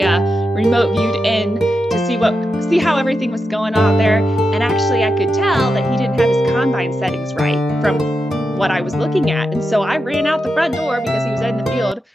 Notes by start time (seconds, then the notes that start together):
Already playing: D4
0.02 G2 G4
0.64 G3 A#4
0.96 G3 D5
1.61 A#4
1.91 F3 C5
2.22 A3
2.53 D4
2.82 C5
3.75 G2 G3 D4 A4
4.05 G3
4.38 A4
4.69 G4
5.28 D4
5.54 C3 G3 C4 G4
5.60 C5
5.85 G3
6.18 A#4
6.47 C5
7.08 D5
7.38 D3 D5
7.69 A3
7.84 A#4
8.00 C5
8.30 A#2 D5
8.63 C3
8.93 D3
9.23 D#3
9.55 G3
10.14 D#5
10.46 A#4
10.73 F5
11.06 C3 E5
11.37 G3
11.66 C5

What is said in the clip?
uh, remote viewed in to see what see how everything was going out there, and actually I could tell that he didn't have his combine settings right from what I was looking at. And so I ran out the front door because he was in the field